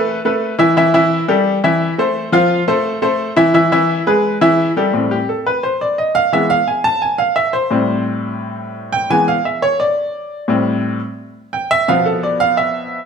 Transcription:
upright piano
Already playing: A3 A4 B4
0.25 A3 A4 B4
0.59 E3 E4 E5
0.77 E3 E4 E5
0.94 E3 E4 E5
1.28 G3 G4 A4
1.64 E3 E4 E5
1.98 A3 A4 C5
2.32 F3 F4 F5
2.68 A3 A4 C5
3.02 A3 A4 C5
3.36 E3 E4 E5
3.54 E3 E4 E5
3.72 E3 E4 E5
4.07 G#3 G#4 B4
4.41 E3 E4 E5
4.77 G3 G4 A4
4.93 A2 G3 C4
5.11 G4
5.29 A4
5.47 B4
5.63 C5
5.81 D5
5.98 D#5
6.15 F5
6.32 E3 G#3 B3 E5
6.50 F5
6.68 G#5
6.84 A5
7.02 G#5
7.18 F5
7.36 E5
7.53 C5
7.71 A2 G3 C4
8.92 G5
9.10 E3 G#3 B3 G#5
9.28 F5
9.45 E5
9.62 C#5
9.80 D5
10.48 A2 G3 C4
11.53 G5
11.71 E5
11.88 B2 F3 B3 F5
12.06 A4
12.23 D5
12.40 F5
12.57 E5

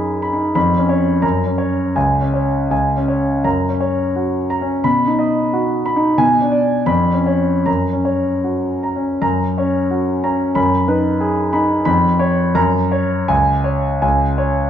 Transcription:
grand piano
Already playing: F#2 D#4 G#4 D#5 B5
0.22 B5
0.33 D#4
0.55 F2 B5
0.78 C#4
0.89 C#5
1.22 F#2 A#5
1.46 C#4
1.58 C#5
1.96 C#2 G#5
2.21 C#4
2.34 C#5
2.70 C#2 G#5
2.96 C#4
3.08 C#5
3.44 F#2 A#5
3.69 C#4
3.80 C#5
4.16 F#4
4.50 A#5
4.61 C#4
4.84 B2 B5
5.07 D#4
5.19 D#5
5.53 F#4
5.86 B5
5.96 D#4
6.18 B2 G#5
6.41 D4
6.52 D5
6.86 F2 B5
7.13 C#4
7.26 C#5
7.66 F#2 A#5
7.93 C#4
8.05 C#5
8.44 F#4
8.83 A#5
8.96 C#4
9.22 F#2 A#5
9.57 C#4 C#5
9.91 F#4
10.24 C#4 A#5
10.55 F#2 B5
10.88 D#4 B4
11.20 G#4
11.53 D#4 B5
11.85 F2 B5
12.19 C#5
12.55 F#2 A#5
12.92 C#5
13.28 C#2 G#5
13.64 C#5
14.02 C#2 G#5
14.38 C#5

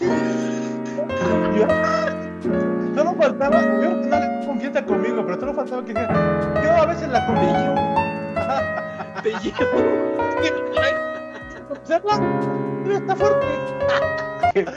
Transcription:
upright piano
0.00 C3 F#3
0.07 A#3 A#4
0.11 D#4
1.09 C5
1.21 F2 F3
1.28 A3 D#4
1.69 D#5
2.45 A#2 F3 G#3
2.50 C#4 C#5
3.48 G#3 A#3 C#4
3.52 D#5
4.12 F5
4.86 B2 F#3 A3
4.91 D4
5.96 E5
6.09 E2 D3 E3 G#3
6.14 D5
6.56 D#5
6.74 E5
7.15 F#5
7.28 A2 E3 G#3
7.33 C#4 G#5
7.54 F#5
7.76 G#5
7.96 A5
8.36 E5
8.58 D#5
9.59 B4
9.72 B2 B3 C#4 D#4
9.77 A4
10.19 A#4
10.37 B4
10.77 D#5
12.11 C#3 G#3
12.18 C3 F4
13.20 C#5
13.41 C5
13.80 C#5
14.02 D#5
14.43 F5

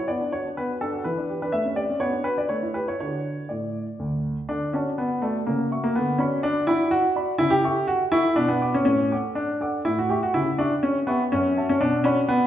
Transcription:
grand piano
0.08 B3 D5
0.21 D4
0.32 F#4 C#5
0.46 D4
0.57 B3 B4
0.69 F#4
0.81 D4 A4
0.93 F#4
1.04 E3 B4
1.18 D4
1.30 G4
1.42 D4 B4
1.52 A3 E5
1.65 C#4
1.76 G4 D5
1.90 C#4
2.00 B3 C#5
2.13 D4
2.24 F#4 B4
2.38 D4 D5
2.49 A3 C#5
2.63 E4
2.74 G4 B4
2.88 E4 C#5
3.00 D3 D4 F#4 C#5
3.49 A2 D5
3.99 D2
4.49 D3 D4
4.73 C#4 F#4 D5 A5
4.98 B3
5.22 A3 F#4 D5 A5
5.47 C#3 A#3
5.71 F#4 E5 C#6
5.84 A#3
5.95 D3 B3
6.18 C#4 F#4 D5 B5
6.43 D4
6.67 E4 F#4 D5 B5
6.91 F#4
7.16 F#4 D5 B5
7.38 C#3 E4
7.50 G4
7.64 A4 E5 C#6
7.87 F#4
8.12 E4 A4 E5 C#6
8.36 B2 D4
8.48 B3
8.61 F#4 F#5 D6
8.74 C#4
8.85 A2 C#4
9.12 A4 F#5 D6
9.35 D4
9.61 A4 F#5 D6
9.85 A2 E4
9.99 F#4
10.09 G4 A4 E5 C#6
10.23 F#4
10.34 C#3 E4
10.58 D4 G4 E5 C#6
10.83 C#4
11.07 B3 G4 E5 C#6
11.32 F#2 C#4
11.56 F#4 E5 A5
11.69 C#4
11.81 B2 D4
12.04 C#4 F#4 D5 B5
12.29 B3

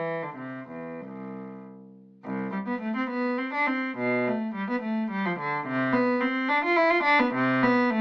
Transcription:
cello
Already playing: E3
0.23 D3
0.36 C3
0.69 E2
1.00 C2
2.24 C2
2.52 G3
2.67 B3
2.81 A3
2.96 C4
3.10 B3
3.38 C4
3.53 D4
3.67 C4
3.97 B2
4.27 A3
4.54 G3
4.70 B3
4.82 A3
5.10 G3
5.25 F3
5.39 D3
5.67 C3
5.93 B3
6.20 C4
6.49 D4
6.64 F4
6.76 E4
6.90 F4
7.03 D4
7.19 B3
7.34 C3
7.63 B3
7.90 A3

